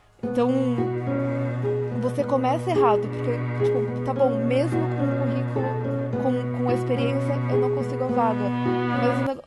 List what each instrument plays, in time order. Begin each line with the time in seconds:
0.22 cello B2, nylon-string guitar B3
0.78 nylon-string guitar F#4
1.06 nylon-string guitar C#4
1.63 nylon-string guitar G#4
1.91 nylon-string guitar B3
2.19 cello B2, nylon-string guitar B3
2.76 nylon-string guitar G#4
3.04 nylon-string guitar D4
3.60 nylon-string guitar G#4
3.88 nylon-string guitar B3
4.16 cello B2, nylon-string guitar C#4
4.72 nylon-string guitar F#4
4.99 nylon-string guitar C#4
5.56 nylon-string guitar A4
5.84 nylon-string guitar C#4
6.12 cello B2, nylon-string guitar B3
6.69 nylon-string guitar F#4
6.96 nylon-string guitar C#4
7.52 nylon-string guitar G#4
7.80 nylon-string guitar B3
8.09 cello B2, viola B3, nylon-string guitar B3
8.65 nylon-string guitar F#4
8.94 nylon-string guitar C#4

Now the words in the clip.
Então, você começa errado, porque, tipo, tá bom, mesmo com o currículo, com, com a experiência, eu não consigo a vaga. Mas o,